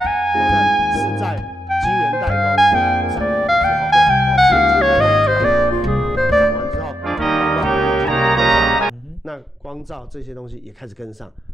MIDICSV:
0, 0, Header, 1, 7, 480
1, 0, Start_track
1, 0, Tempo, 445434
1, 52, Time_signature, 4, 2, 24, 8
1, 9586, End_track
2, 0, Start_track
2, 0, Title_t, "Clarinet"
2, 0, Program_c, 0, 71
2, 74, Note_on_c, 0, 80, 109
2, 1505, Note_off_c, 0, 80, 0
2, 1831, Note_on_c, 0, 79, 100
2, 1989, Note_on_c, 0, 80, 103
2, 2005, Note_off_c, 0, 79, 0
2, 2295, Note_off_c, 0, 80, 0
2, 2299, Note_on_c, 0, 72, 80
2, 2482, Note_on_c, 0, 77, 97
2, 2498, Note_off_c, 0, 72, 0
2, 2771, Note_off_c, 0, 77, 0
2, 2778, Note_on_c, 0, 80, 122
2, 2960, Note_on_c, 0, 79, 103
2, 2976, Note_off_c, 0, 80, 0
2, 3260, Note_off_c, 0, 79, 0
2, 3266, Note_on_c, 0, 70, 61
2, 3439, Note_off_c, 0, 70, 0
2, 3452, Note_on_c, 0, 74, 88
2, 3747, Note_off_c, 0, 74, 0
2, 3759, Note_on_c, 0, 77, 106
2, 3929, Note_on_c, 0, 79, 93
2, 3945, Note_off_c, 0, 77, 0
2, 4222, Note_off_c, 0, 79, 0
2, 4228, Note_on_c, 0, 80, 117
2, 4415, Note_on_c, 0, 79, 97
2, 4432, Note_off_c, 0, 80, 0
2, 4708, Note_off_c, 0, 79, 0
2, 4720, Note_on_c, 0, 78, 116
2, 4875, Note_on_c, 0, 77, 102
2, 4891, Note_off_c, 0, 78, 0
2, 5193, Note_on_c, 0, 73, 104
2, 5210, Note_off_c, 0, 77, 0
2, 5397, Note_on_c, 0, 75, 105
2, 5413, Note_off_c, 0, 73, 0
2, 5685, Note_on_c, 0, 72, 99
2, 5701, Note_off_c, 0, 75, 0
2, 5869, Note_on_c, 0, 74, 112
2, 5885, Note_off_c, 0, 72, 0
2, 6154, Note_off_c, 0, 74, 0
2, 6166, Note_on_c, 0, 65, 77
2, 6334, Note_on_c, 0, 68, 87
2, 6351, Note_off_c, 0, 65, 0
2, 6627, Note_off_c, 0, 68, 0
2, 6651, Note_on_c, 0, 72, 103
2, 6786, Note_off_c, 0, 72, 0
2, 6814, Note_on_c, 0, 74, 106
2, 6989, Note_off_c, 0, 74, 0
2, 9586, End_track
3, 0, Start_track
3, 0, Title_t, "Trumpet section"
3, 0, Program_c, 1, 61
3, 7578, Note_on_c, 1, 65, 81
3, 7583, Note_on_c, 1, 68, 84
3, 7586, Note_on_c, 1, 58, 80
3, 7589, Note_on_c, 1, 74, 94
3, 7728, Note_off_c, 1, 65, 0
3, 7730, Note_off_c, 1, 68, 0
3, 7732, Note_off_c, 1, 58, 0
3, 7733, Note_off_c, 1, 74, 0
3, 7742, Note_on_c, 1, 61, 88
3, 7742, Note_on_c, 1, 70, 91
3, 7745, Note_on_c, 1, 67, 92
3, 7749, Note_on_c, 1, 75, 113
3, 8183, Note_off_c, 1, 61, 0
3, 8183, Note_off_c, 1, 70, 0
3, 8184, Note_off_c, 1, 67, 0
3, 8187, Note_off_c, 1, 75, 0
3, 8225, Note_on_c, 1, 70, 88
3, 8225, Note_on_c, 1, 79, 100
3, 8230, Note_on_c, 1, 63, 93
3, 8230, Note_on_c, 1, 73, 94
3, 8655, Note_off_c, 1, 70, 0
3, 8656, Note_off_c, 1, 79, 0
3, 8658, Note_off_c, 1, 63, 0
3, 8658, Note_off_c, 1, 73, 0
3, 8667, Note_on_c, 1, 81, 85
3, 8699, Note_on_c, 1, 82, 116
3, 8700, Note_off_c, 1, 81, 0
3, 8705, Note_on_c, 1, 67, 99
3, 8705, Note_on_c, 1, 75, 95
3, 8707, Note_on_c, 1, 73, 95
3, 9004, Note_off_c, 1, 73, 0
3, 9004, Note_off_c, 1, 82, 0
3, 9010, Note_off_c, 1, 67, 0
3, 9010, Note_off_c, 1, 75, 0
3, 9017, Note_on_c, 1, 73, 101
3, 9017, Note_on_c, 1, 82, 120
3, 9021, Note_on_c, 1, 67, 105
3, 9022, Note_on_c, 1, 75, 103
3, 9455, Note_off_c, 1, 82, 0
3, 9456, Note_off_c, 1, 73, 0
3, 9458, Note_off_c, 1, 67, 0
3, 9458, Note_off_c, 1, 75, 0
3, 9484, Note_on_c, 1, 80, 102
3, 9485, Note_on_c, 1, 73, 88
3, 9486, Note_on_c, 1, 65, 90
3, 9489, Note_on_c, 1, 70, 91
3, 9559, Note_off_c, 1, 80, 0
3, 9560, Note_off_c, 1, 65, 0
3, 9560, Note_off_c, 1, 73, 0
3, 9562, Note_off_c, 1, 70, 0
3, 9586, End_track
4, 0, Start_track
4, 0, Title_t, "Grand piano"
4, 0, Program_c, 2, 0
4, 365, Note_on_c, 2, 56, 54
4, 368, Note_on_c, 2, 60, 51
4, 374, Note_on_c, 2, 63, 49
4, 376, Note_on_c, 2, 68, 65
4, 378, Note_on_c, 2, 65, 51
4, 980, Note_off_c, 2, 56, 0
4, 981, Note_off_c, 2, 60, 0
4, 985, Note_off_c, 2, 63, 0
4, 985, Note_off_c, 2, 68, 0
4, 986, Note_off_c, 2, 65, 0
4, 1010, Note_on_c, 2, 60, 50
4, 1013, Note_on_c, 2, 63, 49
4, 1014, Note_on_c, 2, 55, 53
4, 1021, Note_on_c, 2, 65, 51
4, 1024, Note_on_c, 2, 70, 59
4, 1294, Note_off_c, 2, 60, 0
4, 1295, Note_off_c, 2, 63, 0
4, 1296, Note_off_c, 2, 55, 0
4, 1299, Note_off_c, 2, 65, 0
4, 1300, Note_off_c, 2, 70, 0
4, 2922, Note_on_c, 2, 58, 71
4, 2932, Note_on_c, 2, 60, 66
4, 2932, Note_on_c, 2, 62, 65
4, 2933, Note_on_c, 2, 65, 62
4, 2937, Note_on_c, 2, 68, 71
4, 3659, Note_off_c, 2, 58, 0
4, 3664, Note_off_c, 2, 60, 0
4, 3664, Note_off_c, 2, 62, 0
4, 3664, Note_off_c, 2, 65, 0
4, 3666, Note_off_c, 2, 68, 0
4, 4862, Note_on_c, 2, 61, 55
4, 4865, Note_on_c, 2, 58, 63
4, 4870, Note_on_c, 2, 65, 54
4, 4872, Note_on_c, 2, 63, 56
4, 4877, Note_on_c, 2, 67, 67
4, 5588, Note_off_c, 2, 61, 0
4, 5590, Note_off_c, 2, 58, 0
4, 5593, Note_off_c, 2, 65, 0
4, 5594, Note_off_c, 2, 63, 0
4, 5596, Note_off_c, 2, 67, 0
4, 5821, Note_on_c, 2, 60, 62
4, 5823, Note_on_c, 2, 58, 66
4, 5826, Note_on_c, 2, 62, 63
4, 5829, Note_on_c, 2, 65, 63
4, 5835, Note_on_c, 2, 68, 74
4, 7156, Note_off_c, 2, 60, 0
4, 7157, Note_off_c, 2, 58, 0
4, 7159, Note_off_c, 2, 62, 0
4, 7160, Note_off_c, 2, 65, 0
4, 7163, Note_off_c, 2, 68, 0
4, 9586, End_track
5, 0, Start_track
5, 0, Title_t, "Trombone section"
5, 0, Program_c, 3, 61
5, 7568, Note_on_c, 3, 56, 78
5, 7571, Note_on_c, 3, 62, 81
5, 7576, Note_on_c, 3, 53, 78
5, 7722, Note_off_c, 3, 56, 0
5, 7722, Note_on_c, 3, 63, 87
5, 7723, Note_off_c, 3, 62, 0
5, 7725, Note_on_c, 3, 58, 93
5, 7726, Note_off_c, 3, 53, 0
5, 7729, Note_on_c, 3, 55, 88
5, 8172, Note_off_c, 3, 63, 0
5, 8174, Note_off_c, 3, 58, 0
5, 8176, Note_off_c, 3, 55, 0
5, 8204, Note_on_c, 3, 67, 94
5, 8205, Note_on_c, 3, 61, 97
5, 8207, Note_on_c, 3, 58, 92
5, 8645, Note_off_c, 3, 61, 0
5, 8645, Note_off_c, 3, 67, 0
5, 8646, Note_off_c, 3, 58, 0
5, 8688, Note_on_c, 3, 58, 99
5, 8689, Note_on_c, 3, 49, 91
5, 8690, Note_on_c, 3, 55, 99
5, 8984, Note_off_c, 3, 58, 0
5, 8990, Note_off_c, 3, 55, 0
5, 8992, Note_off_c, 3, 49, 0
5, 8997, Note_on_c, 3, 58, 96
5, 9003, Note_on_c, 3, 55, 94
5, 9005, Note_on_c, 3, 49, 103
5, 9445, Note_off_c, 3, 58, 0
5, 9448, Note_off_c, 3, 55, 0
5, 9449, Note_off_c, 3, 49, 0
5, 9477, Note_on_c, 3, 56, 83
5, 9553, Note_off_c, 3, 56, 0
5, 9586, End_track
6, 0, Start_track
6, 0, Title_t, "Upright bass"
6, 0, Program_c, 4, 32
6, 46, Note_on_c, 4, 41, 87
6, 515, Note_off_c, 4, 41, 0
6, 529, Note_on_c, 4, 43, 103
6, 683, Note_on_c, 4, 41, 57
6, 699, Note_off_c, 4, 43, 0
6, 839, Note_off_c, 4, 41, 0
6, 846, Note_on_c, 4, 39, 69
6, 998, Note_off_c, 4, 39, 0
6, 1004, Note_on_c, 4, 44, 82
6, 1475, Note_off_c, 4, 44, 0
6, 1480, Note_on_c, 4, 41, 93
6, 1953, Note_off_c, 4, 41, 0
6, 1968, Note_on_c, 4, 46, 88
6, 2437, Note_off_c, 4, 46, 0
6, 2445, Note_on_c, 4, 43, 99
6, 2916, Note_off_c, 4, 43, 0
6, 2928, Note_on_c, 4, 41, 87
6, 3397, Note_off_c, 4, 41, 0
6, 3414, Note_on_c, 4, 38, 93
6, 3881, Note_off_c, 4, 38, 0
6, 3887, Note_on_c, 4, 39, 93
6, 4357, Note_off_c, 4, 39, 0
6, 4380, Note_on_c, 4, 36, 100
6, 4843, Note_off_c, 4, 36, 0
6, 4849, Note_on_c, 4, 37, 88
6, 5317, Note_off_c, 4, 37, 0
6, 5338, Note_on_c, 4, 32, 97
6, 5802, Note_off_c, 4, 32, 0
6, 5816, Note_on_c, 4, 34, 95
6, 6281, Note_off_c, 4, 34, 0
6, 6290, Note_on_c, 4, 36, 102
6, 6450, Note_off_c, 4, 36, 0
6, 6450, Note_on_c, 4, 34, 66
6, 6612, Note_off_c, 4, 34, 0
6, 6621, Note_on_c, 4, 32, 73
6, 6766, Note_off_c, 4, 32, 0
6, 6780, Note_on_c, 4, 38, 91
6, 7242, Note_off_c, 4, 38, 0
6, 7252, Note_on_c, 4, 41, 94
6, 7717, Note_off_c, 4, 41, 0
6, 7730, Note_on_c, 4, 39, 92
6, 8196, Note_off_c, 4, 39, 0
6, 8214, Note_on_c, 4, 37, 99
6, 8678, Note_off_c, 4, 37, 0
6, 8692, Note_on_c, 4, 36, 88
6, 9156, Note_off_c, 4, 36, 0
6, 9173, Note_on_c, 4, 34, 93
6, 9461, Note_off_c, 4, 34, 0
6, 9586, End_track
7, 0, Start_track
7, 0, Title_t, "Muted upright bass strokes"
7, 9477, Note_on_c, 9, 29, 43
7, 9585, Note_off_c, 9, 29, 0
7, 9586, End_track
0, 0, End_of_file